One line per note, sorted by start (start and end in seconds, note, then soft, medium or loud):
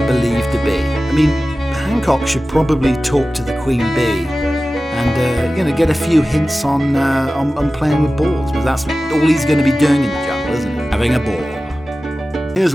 0.00 0.27 C#2 loud
0.00 0.30 C#4 medium
0.00 0.31 C#4 loud
0.00 2.48 C#4 medium
0.00 0.30 E4 medium
0.00 2.48 E4 medium
0.00 0.29 A4 medium
0.00 2.49 A4 medium
0.00 0.31 C#5 medium
0.00 2.50 E5 medium
0.29 0.73 C#2 loud
0.29 0.61 C#4 medium
0.29 0.62 E4 medium
0.29 0.60 A4 medium
0.29 0.62 C#5 medium
0.33 0.97 C#4 medium
0.62 0.94 C#4 medium
0.62 0.94 E4 medium
0.62 0.93 A4 medium
0.62 0.94 C#5 medium
0.77 1.21 C#2 loud
0.94 1.10 C#4 medium
0.94 1.09 E4 medium
0.94 1.58 E4 loud
0.94 1.10 A4 medium
0.94 1.08 C#5 medium
1.09 1.25 C#4 soft
1.09 1.26 E4 soft
1.09 1.25 C#5 soft
1.25 1.54 C#2 medium
1.25 1.41 C#4 medium
1.25 1.40 E4 medium
1.25 1.41 A4 medium
1.25 1.39 C#5 medium
1.41 1.73 C#4 soft
1.41 1.72 E4 soft
1.41 1.71 C#5 medium
1.57 2.48 C#2 medium
1.57 1.87 C#4 medium
1.73 1.88 C#4 medium
1.73 1.89 E4 medium
1.73 1.89 C#5 medium
1.86 2.05 C#4 medium
1.86 1.96 D4 medium
1.86 2.04 A4 medium
1.90 2.04 E4 medium
1.90 2.03 C#5 medium
1.95 2.06 C#4 medium
2.04 2.14 B3 medium
2.04 2.20 C#4 soft
2.04 2.20 E4 soft
2.04 2.20 C#5 soft
2.12 2.21 C#4 medium
2.20 2.51 C#4 medium
2.20 2.51 E4 medium
2.20 2.50 A4 medium
2.20 2.52 C#5 medium
2.51 2.81 A1 medium
2.51 2.83 C#4 medium
2.51 2.84 E4 medium
2.51 2.82 A4 medium
2.51 2.84 C#5 medium
2.82 3.75 B1 loud
2.82 5.01 B3 medium
2.82 3.15 D4 medium
2.82 5.02 F#4 medium
2.82 3.16 F#4 loud
2.82 3.14 B4 medium
2.82 5.02 B4 medium
2.82 3.16 D5 loud
2.86 5.03 F#5 medium
3.15 3.46 D4 medium
3.15 3.46 F#4 medium
3.15 3.45 B4 medium
3.15 3.47 D5 medium
3.46 3.63 D4 medium
3.46 3.62 F#4 loud
3.46 3.63 B4 medium
3.46 3.61 D5 loud
3.62 3.78 D4 soft
3.62 3.79 F#4 soft
3.62 3.78 D5 soft
3.78 4.38 C#2 medium
3.78 3.95 D4 medium
3.78 4.23 E4 loud
3.78 3.94 F#4 medium
3.78 3.94 B4 medium
3.78 3.93 D5 medium
3.94 4.27 D4 soft
3.94 4.26 F#4 medium
3.94 4.25 D5 medium
4.26 4.77 D4 loud
4.26 4.42 D4 soft
4.26 4.42 F#4 soft
4.26 4.42 D5 medium
4.42 5.01 D2 medium
4.42 4.58 D4 medium
4.42 4.57 F#4 medium
4.42 4.58 B4 medium
4.42 4.56 D5 medium
4.58 4.75 D4 soft
4.58 4.74 F#4 soft
4.58 4.73 D5 soft
4.74 5.41 C#4 loud
4.74 5.06 F#4 medium
4.74 5.03 B4 medium
5.03 5.35 E2 medium
5.03 7.54 E4 medium
5.03 5.36 E4 medium
5.03 7.55 G#4 medium
5.03 5.36 G#4 medium
5.03 5.35 B4 medium
5.03 7.55 B4 medium
5.03 5.37 E5 medium
5.08 5.13 G5 medium
5.14 7.59 G#5 medium
5.36 5.81 E2 loud
5.36 5.72 B3 medium
5.36 5.68 E4 medium
5.36 5.69 G#4 medium
5.36 5.67 B4 medium
5.36 5.69 E5 medium
5.69 6.96 G#3 medium
5.69 5.99 E4 medium
5.69 6.00 G#4 medium
5.69 5.99 B4 medium
5.69 6.00 E5 medium
5.84 6.28 E2 loud
6.00 6.16 E4 medium
6.00 6.15 G#4 medium
6.00 6.16 B4 medium
6.00 6.14 E5 medium
6.15 6.31 E4 soft
6.15 6.32 G#4 soft
6.15 6.32 E5 medium
6.31 6.61 E2 medium
6.31 6.48 E4 medium
6.31 6.47 G#4 medium
6.31 6.47 B4 medium
6.31 6.46 E5 medium
6.47 6.80 E4 medium
6.47 6.79 G#4 medium
6.47 6.78 E5 medium
6.63 7.55 E2 loud
6.80 6.94 E4 medium
6.80 6.95 G#4 medium
6.80 6.96 E5 medium
6.95 7.11 E4 medium
6.95 7.12 G#4 medium
6.95 7.11 B4 medium
6.95 7.10 E5 medium
7.12 7.26 E4 soft
7.12 7.27 G#4 medium
7.12 7.27 E5 medium
7.27 7.59 E4 medium
7.27 7.59 G#4 medium
7.27 7.58 B4 medium
7.27 7.60 E5 loud
7.59 7.88 B1 medium
7.59 7.90 E4 medium
7.59 7.89 G#4 medium
7.59 7.90 B4 medium
7.59 7.91 E5 medium
7.90 8.81 C#2 loud
7.90 8.22 C#4 medium
7.90 10.08 E4 medium
7.90 8.23 E4 loud
7.90 8.21 G#4 medium
7.90 10.08 G#4 medium
7.90 8.23 C#5 loud
7.90 10.09 C#5 medium
7.90 10.10 G#5 loud
8.22 8.53 C#4 medium
8.22 8.53 E4 medium
8.22 8.52 G#4 medium
8.22 8.54 C#5 medium
8.53 8.70 C#4 loud
8.53 8.70 E4 loud
8.53 8.69 G#4 loud
8.53 8.68 C#5 loud
8.70 8.85 C#4 soft
8.70 8.85 E4 medium
8.70 8.86 C#5 medium
8.85 9.49 D2 medium
8.85 9.02 C#4 medium
8.85 9.02 E4 medium
8.85 9.39 E4 loud
8.85 9.01 G#4 medium
8.85 9.00 C#5 medium
9.02 9.34 C#4 medium
9.02 9.33 E4 medium
9.02 9.33 C#5 medium
9.34 9.48 C#4 soft
9.34 9.86 D4 loud
9.34 9.49 E4 medium
9.34 9.49 C#5 medium
9.48 10.08 E2 medium
9.48 9.65 C#4 medium
9.48 9.65 E4 medium
9.48 9.64 G#4 medium
9.48 9.64 C#5 medium
9.65 9.80 C#4 soft
9.65 9.81 E4 soft
9.65 9.81 C#5 medium
9.81 10.13 C#4 medium
9.81 10.49 C#4 loud
9.81 10.13 E4 medium
9.81 10.12 G#4 medium
9.81 10.12 C#5 medium
10.12 10.41 D2 medium
10.12 12.55 F#4 medium
10.12 10.44 F#4 medium
10.12 10.43 A4 medium
10.12 12.55 A4 medium
10.12 12.55 F#5 medium
10.12 12.55 A5 medium
10.44 10.88 D2 loud
10.44 10.80 B3 medium
10.44 10.75 D4 medium
10.44 10.76 F#4 medium
10.44 10.75 A4 medium
10.44 10.77 D5 medium
10.76 12.04 A3 medium
10.76 11.07 D4 medium
10.76 11.07 F#4 medium
10.76 11.06 A4 medium
10.76 11.07 D5 medium
10.91 11.35 D2 loud
11.07 11.23 D4 medium
11.07 11.23 F#4 medium
11.07 11.23 A4 medium
11.07 11.22 D5 medium
11.23 11.38 D4 soft
11.23 11.39 F#4 soft
11.23 11.39 D5 medium
11.38 11.68 D2 loud
11.38 11.55 D4 medium
11.38 11.55 F#4 medium
11.38 11.54 A4 medium
11.38 11.53 D5 medium
11.54 11.87 D4 medium
11.54 11.86 F#4 medium
11.54 11.85 D5 medium
11.70 12.55 D2 loud
11.86 12.03 D4 medium
11.86 12.03 F#4 medium
11.86 12.02 D5 medium
12.03 12.19 D4 medium
12.03 12.18 F#4 medium
12.03 12.18 A4 medium
12.03 12.17 D5 medium
12.19 12.33 D4 soft
12.19 12.33 F#4 soft
12.19 12.34 D5 medium
12.34 12.55 D4 medium
12.34 12.55 F#4 medium
12.34 12.55 A4 medium
12.34 12.55 D5 medium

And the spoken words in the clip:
believed to be. I mean, Hancock should probably talk to the Queen Bee and uh, you know get a few hints on, uh, on on playing with balls because that's all he's going to be doing in the jungle, isn't it? Having a ball. Here's